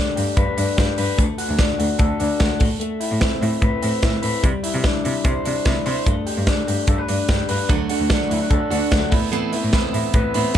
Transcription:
Already playing: A3 D4 G4
0.16 G2 G4, open hi-hat
0.37 G2 B4, kick, closed hi-hat
0.57 G2 D4, open hi-hat
0.77 G2 G4, kick, snare, closed hi-hat
0.98 G2 B4, open hi-hat
1.18 D2 A3, kick, closed hi-hat
1.38 F#4, open hi-hat
1.49 D2
1.59 D4, kick, snare, closed hi-hat
1.78 D2 F#4, open hi-hat
1.99 D2 A4, kick, closed hi-hat
2.19 D2 D4, open hi-hat
2.39 D2 F#4, kick, snare, closed hi-hat
2.60 A2 A3, kick, open hi-hat
2.80 A3, closed hi-hat
3.00 E4, open hi-hat
3.11 A2
3.20 C4, kick, snare, closed hi-hat
3.41 A2 E4, open hi-hat
3.62 A2 B4, kick, closed hi-hat
3.82 A2 C4, open hi-hat
4.02 A2 E4, kick, snare, closed hi-hat
4.22 A2 B4, open hi-hat
4.43 C3 G3, kick, closed hi-hat
4.63 E4, open hi-hat
4.74 C3
4.84 D4, kick, snare, closed hi-hat
5.04 C3 E4, open hi-hat
5.24 C3 C5, kick, closed hi-hat
5.45 C3 D4, open hi-hat
5.65 C3 E4, kick, snare, closed hi-hat
5.86 C3 C5, open hi-hat
6.06 G2 A3, kick, closed hi-hat
6.26 G4, open hi-hat
6.37 G2
6.47 D4, kick, snare, closed hi-hat
6.67 G2 G4, open hi-hat
6.87 G2 A4, kick, closed hi-hat
6.98 B4
7.08 G2 D4, open hi-hat
7.28 G2 G4, kick, snare, closed hi-hat
7.49 G2 B4, open hi-hat
7.69 D2 D3 F#3 A3 D4 F#4, kick, closed hi-hat
7.89 A3 D4 F#4, open hi-hat
8.00 D2
8.09 F#3 A3 D4 F#4, kick, snare, closed hi-hat
8.30 D2 E4, open hi-hat
8.40 F#4
8.50 D2 A4, kick, closed hi-hat
8.70 D2 A3 D4 F#4, open hi-hat
8.90 D2 F#3 A3 D4 F#4, kick, snare, closed hi-hat
9.11 A2 A3 B3 C4 E4, kick, open hi-hat
9.31 A2 E3 A3 B3 C4 E4, closed hi-hat
9.52 B3 C4 E4, open hi-hat
9.64 A2
9.72 E3 B3 C4 E4, kick, snare, closed hi-hat
9.93 A2 E4, open hi-hat
10.14 A2 B4, kick, closed hi-hat
10.34 A2 B3 C4 E4, open hi-hat
10.54 E3 E4, snare, closed hi-hat

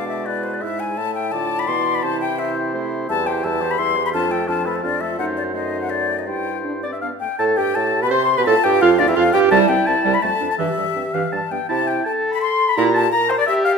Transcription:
Already playing: B2 G#3 D4 D5
0.08 E5
0.26 E4 B4 D5
0.43 C5
0.54 D5
0.62 G#2 E4 E5
0.80 G#5
0.97 A2 A3 E4 A5
1.15 G5
1.32 D3 F4 D5 A5
1.59 B5
1.68 B2 E3 E4 C6
1.95 B5
2.03 C3 E3 C5 A5
2.21 G5
2.38 C5 E5
2.74 A3 E4 C5
3.09 E2 G3 E4 E5 A5
3.26 E3 G4 C5 G5
3.44 E2 G3 E4 E5 A5
3.61 E3 G4 C5
3.71 B5
3.78 E2 G3 E4 E5 C6
3.96 E3 G4 C5
4.06 B5
4.13 F2 F3 D4 F4 A5
4.31 A3 F4 A4 G5
4.48 F2 F3 D4 F4 A5
4.66 A3 F4 A4 B4
4.76 C5
4.83 F2 F3 D4 F4 D5
5.01 A3 F4 A4 E5
5.18 F#2 A3 D#4 C5 F#5
5.37 D5
5.54 A3 D#4 C5 D#5
5.81 F#5
5.90 D5
6.19 D#5
6.27 G2 G3 E4 C5 G5
6.64 D4
6.83 C4 D5
6.92 E5
7.01 B3 D4 F5
7.20 A3 G5
7.38 A2 A4 A5
7.57 G2 G4 G5
7.75 A2 G4 A4 A5
8.02 B2 B4 B5
8.10 C3 C5 C6
8.38 B2 B4 B5
8.46 A2 F4 A4 A5
8.63 G2 G4 G5
8.81 F2 F4 F5
8.99 D2 D4 D5
9.08 E2 E4 E5
9.16 F2 F4 F5
9.33 G2 G4 G5
9.51 C2 G3 E4 A5
9.68 C2 C4 G5
9.86 C2 E4 A5
10.05 C2 G3
10.13 B5
10.22 F2 A3 A4 A5
10.40 F2 D4
10.49 A5
10.58 G2 E3 G4 E5
10.78 G2 G3
10.96 G2 C4
11.13 G2 E3 F5
11.32 G2 G3 A5
11.51 G2 B3 G5
11.69 C3 E4 A5
11.87 G5
12.05 A4 A5
12.32 B5
12.41 C6
12.68 B5
12.76 A#2 E4 G4 A#5
12.94 A5
13.12 A#4 A#5
13.29 C5
13.38 D5
13.47 G4 E5
13.65 F5

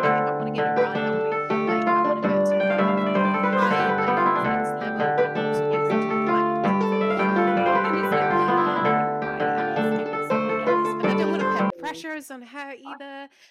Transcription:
Already playing: B3 C4 D4 E4 F4 G4
0.03 D2 D3 A4
0.39 D2
0.58 A1 D3
0.76 G4 B4
0.95 D2 D4 A4
1.13 D3
1.32 A4
1.50 D2 A3 G4
1.67 D2 F4 A4
1.87 F4
2.04 D4
2.23 G1 G2 D4
2.51 D5
2.60 G1 G5
2.70 F5
2.78 D2 G2 E5
2.87 F5
2.97 E5
3.06 D5
3.15 G1 G3 C5
3.24 D5
3.34 G2 A4
3.43 B4
3.52 C5
3.62 B4
3.70 G1 D3 A4
3.79 G4
3.88 G1 B4
3.98 A4
4.08 B3 G4
4.17 F4
4.26 E4
4.35 D4
4.43 D2 D3 A4
4.80 D2 G4
4.98 A1 D3
5.18 G4 B4
5.35 D2 D4 A4
5.54 D3
5.73 A4
5.90 D2 A3 G4
6.09 D2 A4
6.27 F4
6.63 G1 G2 G4
6.81 A4
6.92 D5
7.00 G1 E5
7.10 F5
7.17 D2 G2 G4 G5
7.29 G4
7.36 F4 A4
7.47 B4
7.55 G1 G3 D5
7.66 C5
7.72 G2 G4 B4
7.84 A4
7.93 G4
8.03 B4
8.11 G1 D3 A4
8.21 G4
8.29 G1 F4
8.39 G4
8.48 B3 F4
8.57 E4
8.66 D4
8.76 E4
8.84 D2 D3 A4
9.21 D2 G4
9.40 A1 D3
9.58 F4 G4
9.76 D2 D4 A4
9.83 A4
9.91 D3 A4
9.99 A4
10.06 A4
10.13 A4
10.30 D2 A3 C5
10.49 D2 A4
10.67 F4 B4
10.85 A4
11.03 G1 G2 A4 D5
11.22 G4
11.39 G1 A4 C5
11.58 D2 G2 G4

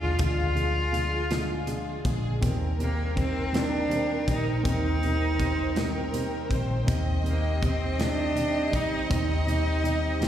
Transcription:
Already playing: D#2 F4 G#4 D5 G#5
0.19 D2 D3 F3 G#3, kick, closed hi-hat
0.24 F4
0.55 D3 F3 G#3, closed hi-hat
0.92 D3 F3 G#3, closed hi-hat
1.30 D3 F3 G#3, snare, closed hi-hat
1.67 D3 F3 G#3, closed hi-hat
2.05 A#1 D3 F3 G#3 G#4, kick, closed hi-hat
2.41 D#2 D#3 G3 C4 A#4 C5 G5, kick, closed hi-hat
2.79 D#3 G3 A#3 C4, closed hi-hat
3.16 D#3 G3 C4, kick, closed hi-hat
3.53 D#3 G3 C4, snare, closed hi-hat
3.57 D4
3.89 D#3 G3 C4, closed hi-hat
4.28 A#1 D#3 G3 C4 D#4, kick, closed hi-hat
4.64 D#2 D#3 G3 C4, kick, closed hi-hat
4.68 D#4
5.03 D#3 G3 C4, closed hi-hat
5.39 D#3 G3 C4 C5, kick, closed hi-hat
5.75 D#3 G3 C4 A#4, snare, closed hi-hat
6.13 D#3 G3 C4, closed hi-hat
6.49 A#1 D#3 G3 C4 C5, kick, closed hi-hat
6.85 D#2 D#3 G3 C4 G4 D#5, kick, closed hi-hat
7.24 D#3 G3 A#3 C4, closed hi-hat
7.62 D#3 G3 C4, kick, closed hi-hat
7.99 D#3 G3 C4 D4, snare, closed hi-hat
8.35 D#3 G3 C4, closed hi-hat
8.72 A#1 D#3 G3 C4 D#4, kick, closed hi-hat
9.09 D#2 D#3 G3 C4 D#4, kick, closed hi-hat
9.46 D#3 G3 C4, closed hi-hat
9.84 D#3 G3 C4, closed hi-hat
10.21 D#3 G3 C4, snare, closed hi-hat

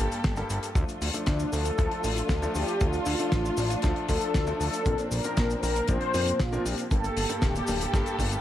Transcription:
Already playing: A#3 G4 A4
0.00 G2 G3 A#3 D4 A4
0.12 closed hi-hat, cabasa
0.24 G1, kick, snare, closed hi-hat, cabasa
0.36 G2 G3 A#3 D4 A4, closed hi-hat, cabasa
0.50 G1, closed hi-hat, cabasa
0.63 closed hi-hat, cabasa
0.75 D2 F3 A3 D4 F4 A4, kick, closed hi-hat, cabasa
0.89 closed hi-hat, cabasa
1.01 D2, open hi-hat, cabasa
1.14 F3 A3 D4 A4, closed hi-hat, cabasa
1.26 D2 D4, kick, snare, closed hi-hat, cabasa
1.39 closed hi-hat, cabasa
1.52 D2 F3 A3 D4 A4, open hi-hat, cabasa
1.65 closed hi-hat, cabasa
1.78 D2 F3 A3 D4 A4, kick, closed hi-hat, cabasa
1.91 closed hi-hat
2.04 A1 F3 A3 D4 A4, open hi-hat, cabasa
2.17 closed hi-hat, cabasa
2.29 D2, kick, snare, closed hi-hat, cabasa
2.42 F3 A3 D4 A4, closed hi-hat, cabasa
2.55 D2 G4, open hi-hat, cabasa
2.68 closed hi-hat, cabasa
2.81 D2 F3 A3 D4 F4 A4, kick, closed hi-hat, cabasa
2.93 closed hi-hat, cabasa
3.06 D2, open hi-hat, cabasa
3.19 F3 A3 D4 A4, closed hi-hat, cabasa
3.32 A1, kick, snare, closed hi-hat, cabasa
3.45 closed hi-hat, cabasa
3.57 A1 F3 A3 D4 A4, open hi-hat, cabasa
3.70 closed hi-hat, cabasa
3.82 D2 F3 A3 D4 A4, kick, snare, closed hi-hat, cabasa
3.96 closed hi-hat
4.09 D2 F3 A3 D4 A4, kick, open hi-hat, cabasa
4.21 closed hi-hat, cabasa
4.34 D2, kick, snare, closed hi-hat, cabasa
4.47 F3 A3 D4 A4, closed hi-hat, cabasa
4.60 D2 A4, open hi-hat, cabasa
4.73 closed hi-hat, cabasa
4.86 A#1 A#2 F3 A#3 C4 D4 A#4, kick, closed hi-hat, cabasa
4.98 closed hi-hat, cabasa
5.11 A#1 A#4, open hi-hat, cabasa
5.24 A#2 F3 C4 D4 A#4, closed hi-hat, cabasa
5.37 A#1, kick, snare, closed hi-hat, cabasa
5.50 closed hi-hat, cabasa
5.63 A#1 A#2 F3 C4 D4 A#4, open hi-hat, cabasa
5.76 closed hi-hat, cabasa
5.88 A#1 A#2 F3 C4 D4 A#4 C5, kick, closed hi-hat, cabasa
6.01 closed hi-hat
6.14 F2 A#2 F3 C4 D4 A#4, open hi-hat, cabasa
6.27 closed hi-hat, cabasa
6.39 A#1 F4, kick, snare, closed hi-hat, cabasa
6.52 A#2 F3 C4 D4 A#4, closed hi-hat, cabasa
6.65 A#1 G4, open hi-hat, cabasa
6.78 closed hi-hat, cabasa
6.91 G1 G2 G3 A#3 D4 G4 A4, kick, closed hi-hat, cabasa
7.04 closed hi-hat, cabasa
7.17 G1, open hi-hat, cabasa
7.29 G2 G3 A#3 D4 A4, closed hi-hat, cabasa
7.42 D1 G4, kick, snare, closed hi-hat, cabasa
7.56 closed hi-hat, cabasa
7.67 D1 G2 G3 A#3 D4 A4, open hi-hat, cabasa
7.81 closed hi-hat, cabasa
7.94 G1 G2 G3 A#3 D4 A4, kick, snare, closed hi-hat, cabasa
8.06 closed hi-hat, cabasa
8.19 G1 G2 G3 A#3 D4 A4, kick, open hi-hat, cabasa
8.31 closed hi-hat, cabasa

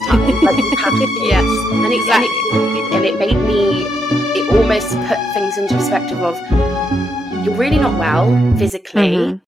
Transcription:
Already playing: B5
0.11 A2 A3 C#4 A4 C#6, taiko
0.51 A2 E3 C#4
0.91 A2 A3 C#4 E4
1.31 A2 A3 C#4 A4 D6, taiko
1.71 A2 E3 C#4 E4 C#6
2.51 A2 A3 C#4 A4
2.91 A2 E3 C#4 E4 C#5
3.31 B2 B3 D4 F#4 D5, taiko
3.71 B2 F#3 B3 D4
4.11 B2 B3 D4
4.51 B2 B3 D4 F#4, taiko
4.91 B2 F#3 B3 F#4 G#5
5.70 B2 B3 D4 F#4 F#5
6.11 B2 F#3 B3 F#4
6.51 F#2 F#3 C#4 G#4 G#5, taiko
6.91 F#2 F#3 C#4
7.31 F#2 G#3 C#4 F#4 F#5
7.71 G#2 F#3 C#4 G#4, taiko
8.11 B2 F#3 C#4 F#4
8.51 A2, taiko low-mid

